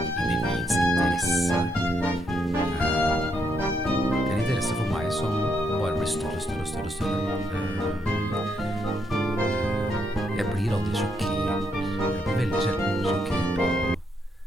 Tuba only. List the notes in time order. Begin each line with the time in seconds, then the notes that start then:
0.18 A#1
0.70 F2
1.23 F2
1.75 F2
2.28 F2
2.81 D#2
3.33 D#2
3.86 C2
4.38 A#1
4.91 D#2
5.43 D#2
5.96 D#2
6.48 D#2
7.01 G2
7.54 G2
8.06 G#2
8.58 G#2
9.11 G#2
9.63 G#2
10.16 G#2
10.68 G#2
11.21 G2
11.73 G2
12.26 G2
12.78 G2
13.31 F2
13.84 F2